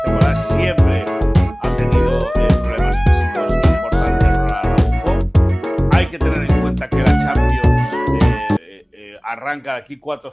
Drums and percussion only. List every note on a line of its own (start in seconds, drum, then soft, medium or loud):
0.07 closed hi-hat soft
0.21 kick loud
0.21 snare loud
0.21 clap medium
0.21 closed hi-hat loud
0.36 closed hi-hat soft
0.50 closed hi-hat medium
0.64 closed hi-hat medium
0.78 kick loud
0.78 closed hi-hat medium
0.93 closed hi-hat soft
1.07 closed hi-hat medium
1.21 closed hi-hat medium
1.35 kick loud
1.35 snare loud
1.35 clap medium
1.35 closed hi-hat loud
1.64 open hi-hat medium
1.78 closed hi-hat medium
1.92 kick medium
1.92 closed hi-hat medium
2.21 closed hi-hat medium
2.35 closed hi-hat medium
2.50 kick loud
2.50 snare loud
2.50 clap loud
2.50 closed hi-hat loud
2.64 closed hi-hat soft
2.78 closed hi-hat medium
2.92 closed hi-hat soft
3.06 kick loud
3.06 closed hi-hat medium
3.21 closed hi-hat soft
3.35 closed hi-hat medium
3.49 closed hi-hat medium
3.63 kick loud
3.63 snare loud
3.63 clap medium
3.63 closed hi-hat medium
3.92 open hi-hat medium
4.07 closed hi-hat medium
4.20 kick medium
4.20 closed hi-hat medium
4.35 closed hi-hat soft
4.49 closed hi-hat medium
4.64 closed hi-hat medium
4.78 kick loud
4.78 snare loud
4.78 clap medium
4.78 closed hi-hat loud
5.07 closed hi-hat medium
5.21 closed hi-hat medium
5.35 kick loud
5.35 closed hi-hat medium
5.49 closed hi-hat soft
5.64 closed hi-hat medium
5.78 closed hi-hat medium
5.92 kick loud
5.92 snare loud
5.92 clap medium
5.92 closed hi-hat medium
6.07 closed hi-hat soft
6.21 closed hi-hat medium
6.35 closed hi-hat medium
6.49 kick medium
6.49 closed hi-hat medium
6.77 closed hi-hat medium
6.92 closed hi-hat medium
7.06 kick loud
7.06 snare loud
7.06 clap loud
7.06 closed hi-hat loud
7.21 closed hi-hat soft
7.35 closed hi-hat medium
7.49 closed hi-hat medium
7.64 kick loud
7.64 closed hi-hat medium
7.78 closed hi-hat soft
7.92 closed hi-hat medium
8.07 closed hi-hat medium
8.20 kick loud
8.20 snare loud
8.20 clap medium
8.20 closed hi-hat medium
8.49 open hi-hat medium